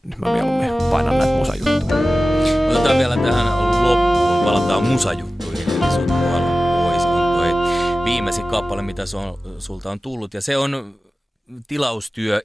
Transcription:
0.26 tenor saxophone A#3
0.41 tenor saxophone C4
0.68 tenor saxophone A#3
0.79 upright bass F1, open hi-hat
1.09 trombone C3, tenor saxophone C4
1.21 closed hi-hat
1.47 open hi-hat
1.62 upright bass F#1, trombone D3, open hi-hat
1.66 tenor saxophone D4
1.89 trombone D#3, grand piano F3 A#3 D#4 A4 D5, tenor saxophone D#4, kick, ride
2.05 upright bass F1
2.46 closed hi-hat
2.73 trombone A#2, grand piano F3 A#3 D#4 A4 D5, tenor saxophone A#3, snare, open hi-hat
2.88 upright bass F1, trombone C3, tenor saxophone C4, open hi-hat
3.15 grand piano D3 G3 C4 F4 A4, trombone F3, tenor saxophone F4
3.31 upright bass G1, open hi-hat
3.72 closed hi-hat
4.14 upright bass D2, open hi-hat
4.41 grand piano D3 G3 C4 F4 A4
4.55 upright bass G1, open hi-hat
4.83 snare
4.98 closed hi-hat
5.40 snare
5.54 snare
5.66 grand piano F2 D3 G3 C4 F4 A4, muted upright bass stroke, snare
5.74 grand piano F3
5.81 upright bass F1, trombone F3, grand piano C4, tenor saxophone F4, kick, snare
5.87 grand piano A4
5.93 grand piano F2 C5
6.02 grand piano F3
6.08 upright bass F1, trombone F3, grand piano C4, tenor saxophone F4, kick, crash
6.14 grand piano A4
6.21 grand piano C5

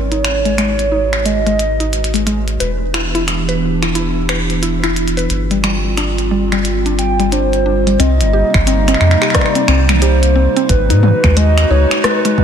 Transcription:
Already playing: analog synth bass G#1, ambient pad G#3 D#4 F#4 B4, soft synth lead C#5
0.12 synth arpeggio sound D#4, closed hi-hat
0.24 finger snap, closed hi-hat
0.45 synth arpeggio sound G#3, closed hi-hat
0.58 synth arpeggio sound G#3, finger snap, closed hi-hat
0.79 closed hi-hat
0.92 synth arpeggio sound D#4
1.13 finger snap
1.25 synth arpeggio sound G#3, soft synth lead D#5, closed hi-hat
1.46 synth arpeggio sound G#3, closed hi-hat
1.59 closed hi-hat
1.80 synth arpeggio sound D#4, closed hi-hat
1.93 closed hi-hat
2.04 closed hi-hat
2.14 synth arpeggio sound G#3, closed hi-hat
2.15 closed hi-hat
2.26 synth arpeggio sound G#3, closed hi-hat
2.48 closed hi-hat
2.60 analog synth bass E1, ambient pad E3 B3 D4 G4, synth arpeggio sound B4, closed hi-hat
2.94 synth arpeggio sound E4, finger snap, closed hi-hat
3.15 synth arpeggio sound E4, closed hi-hat
3.28 finger snap, closed hi-hat
3.49 synth arpeggio sound B4, closed hi-hat
3.82 synth arpeggio sound E4, finger snap, closed hi-hat
3.95 synth arpeggio sound E4, closed hi-hat
4.29 synth arpeggio sound B4, finger snap, closed hi-hat
4.50 closed hi-hat
4.63 synth arpeggio sound E4, closed hi-hat
4.83 synth arpeggio sound E4, finger snap, closed hi-hat
4.96 closed hi-hat
5.08 closed hi-hat
5.17 synth arpeggio sound B4, closed hi-hat
5.19 closed hi-hat
5.30 analog synth bass G1, ambient pad G3 C4 F4, closed hi-hat
5.51 synth arpeggio sound G3, closed hi-hat
5.64 synth arpeggio sound G3, finger snap, closed hi-hat
5.97 synth arpeggio sound D4, finger snap, closed hi-hat
6.18 closed hi-hat
6.31 synth arpeggio sound G3
6.52 synth arpeggio sound G3, finger snap, closed hi-hat
6.65 closed hi-hat
6.86 synth arpeggio sound D4, closed hi-hat
6.99 soft synth lead G5, closed hi-hat
7.19 synth arpeggio sound G3, closed hi-hat
7.32 synth arpeggio sound D4, soft synth lead C5, closed hi-hat
7.53 closed hi-hat
7.66 synth arpeggio sound D4
7.87 synth arpeggio sound G3, closed hi-hat
7.99 analog synth bass C2, ambient pad C3 G3 A#3 D#4, synth arpeggio sound C4, soft synth lead D#5, closed hi-hat
8.20 analog synth bass G1, closed hi-hat
8.33 synth arpeggio sound G4
8.54 analog synth bass G1, finger snap, kick
8.67 synth arpeggio sound C4, soft synth lead D#5, closed hi-hat
8.88 synth arpeggio sound C4, finger snap, closed hi-hat
8.94 finger snap
9.01 analog synth bass F2, finger snap
9.11 finger snap
9.22 synth arpeggio sound G4, finger snap
9.23 finger snap
9.30 finger snap
9.34 soft synth lead D5, finger snap, kick, cross-stick, closed hi-hat
9.41 finger snap
9.46 finger snap
9.55 synth arpeggio sound C4, closed hi-hat
9.68 analog synth bass C2, synth arpeggio sound C4, finger snap
9.89 finger snap, closed hi-hat, high tom
10.02 synth arpeggio sound G4, soft synth lead C5, closed hi-hat
10.23 closed hi-hat
10.36 synth arpeggio sound C4
10.56 synth arpeggio sound C4, closed hi-hat
10.69 analog synth bass G#1, ambient pad G#3 D#4 F#4 B4, soft synth lead B4, kick, closed hi-hat
10.90 analog synth bass G#2, synth arpeggio sound D#4, closed hi-hat
11.03 high tom
11.24 analog synth bass D#2, synth arpeggio sound G#3, finger snap, kick
11.37 synth arpeggio sound G#3, soft synth lead D#5, closed hi-hat
11.58 finger snap, closed hi-hat
11.70 analog synth bass C#2, synth arpeggio sound D#4, soft synth lead C#5
11.91 finger snap
12.04 synth arpeggio sound G#3, soft synth lead B4, cross-stick, closed hi-hat
12.25 synth arpeggio sound G#3, closed hi-hat
12.38 kick, high tom

